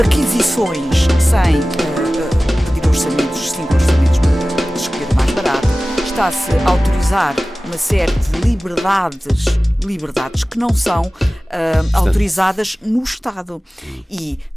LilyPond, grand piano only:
\new Staff \with { instrumentName = "Grand piano" } { \time 4/4 \key d \dorian \tempo 4 = 172 <f c' d' e' a'>2~ <f c' d' e' a'>8 <f c' d' e' c''>4. | <f c' d' e' a'>2.~ <f c' d' e' a'>8 r8 | <f c' d' e' a'>2~ <f c' d' e' a'>8 <f c' d' e' c''>4. | <f c' d' e' a'>2.~ <f c' d' e' a'>8 r8 |
<a c' d' g' b'>2~ <a c' d' g' b'>8 <a c' d' g' d''>4. | r1 | r1 | r1 |
r1 | r1 | }